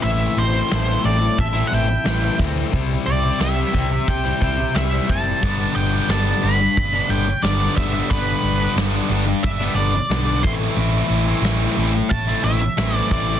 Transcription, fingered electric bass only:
X:1
M:4/4
L:1/8
Q:1/4=90
K:Am
V:1 name="Fingered electric bass" clef=bass
A,,, A,,, A,,, A,,, A,,, A,,, A,,, D,, | C,, C,, C,, C,, C,, C,, C,, ^F,,, | G,,, G,,, G,,, G,,, G,,, G,,, G,,, G,,, | G,,, G,,, G,,, G,,, G,,, G,,, B,,, A,,, |
A,,, A,,, A,,, A,,, A,,, A,,, A,,, A,,, |]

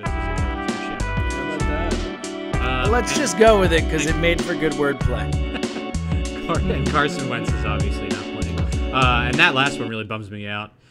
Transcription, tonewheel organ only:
X:1
M:4/4
L:1/16
Q:"Swing 16ths" 1/4=97
K:Edor
V:1 name="Tonewheel organ"
[G,DEF]2 [G,DEf]4 z [G,DEF]6 z [G,DEF]2 | [G,DEf]6- [G,DEf] z [G,DEF]6- [G,DEF] z | [A,CDF]2 [A,CDF]4 z [A,CDF]6 z [A,CDF]2 | [A,CDF]6- [A,CDF] z [A,CDF]6- [A,CDF] z |]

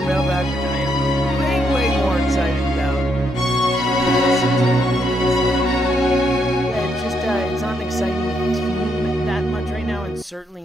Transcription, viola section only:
X:1
M:4/4
L:1/16
Q:1/4=70
K:D#m
V:1 name="Viola section"
[CD]16 | [CF]8 [CF]8 | [A,F]4 [A,F]8- [A,F]3 z |]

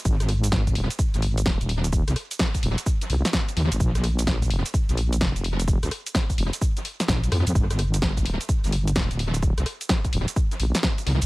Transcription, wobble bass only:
X:1
M:4/4
L:1/16
Q:"Swing 16ths" 1/4=128
K:Gm
V:1 name="Wobble bass" clef=bass
_A,,,6 E,,, z2 A,,,3 E,,, E,,,3- | E,,, C,, z4 E,,, z3 C,, z3 E,, _A,,, | B,,,6 F,,, z2 B,,,3 F,,, F,,,3- | F,,, D,, z4 F,,, z4 z B,,,2 F,, F,, |
G,,,6 D,,, z2 G,,,3 D,,, D,,,3- | D,,, C,, z4 D,,, z3 B,,, z3 C,, C,, |]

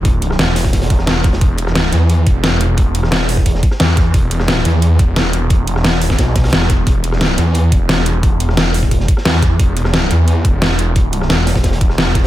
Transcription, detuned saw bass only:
X:1
M:4/4
L:1/8
Q:1/4=176
K:Clyd
V:1 name="Detuned saw bass" clef=bass
E,,,2 E,,,2 E,,, E,,,3 | E,,,3 E,,2 E,,,3- | E,,,4- E,,, z E,,2 | E,,,3 E,,2 E,,, E,,,2- |
E,,, E,,,3 B,,,2 E,,,2 | E,,,3 E,,2 E,,,3- | E,,,4- E,,, z E,,2 | E,,,3 E,,2 E,,,3- |
E,,,2 E,,,2 E,,, E,,,3 |]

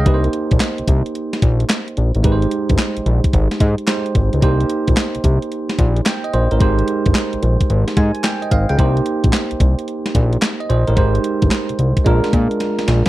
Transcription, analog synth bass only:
X:1
M:4/4
L:1/16
Q:"Swing 16ths" 1/4=110
K:Cm
V:1 name="Analog synth bass" clef=bass
C,,2 z B,,, z C,, C,, z3 B,,,2 z2 B,,, =A,,, | A,,,2 z G,,, z B,,, B,,, z A,,, z A,, z3 A,,, _D,, | C,,2 z B,,, z C,, C,, z3 B,,,2 z2 B,,, =A,,, | A,,,2 z G,,, z B,,, B,,, z A,,, z A,, z3 A,,, _D,, |
C,,2 z B,,, z C,, C,, z3 B,,,2 z2 B,,, =A,,, | A,,,2 z G,,, z C,, C,, z B,,, z B,, z3 B,,, z |]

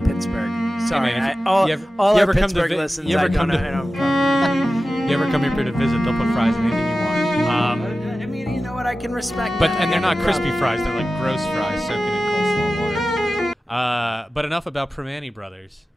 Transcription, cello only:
X:1
M:3/4
L:1/16
Q:1/4=68
K:Gb
V:1 name="Cello"
B,8 z4 | z4 D3 B, =C D C A, | B,4 E6 z2 | z4 G4 F4 |
E4 A4- A B A F |]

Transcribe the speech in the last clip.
Pittsburgh. Sorry, man, I, all, you ever- all you ever come to Pittsburgh listens. you ever I come don't, to- I don't have a problem with Pittsburgh. you ever come here to visit? They'll put fries in anything you want. Um, Uh, I mean, you know what? I can respect but that. I and they're got no not crispy problem fries. They're like gross fries soaking in coleslaw water. Uh, but enough about Primanti brothers.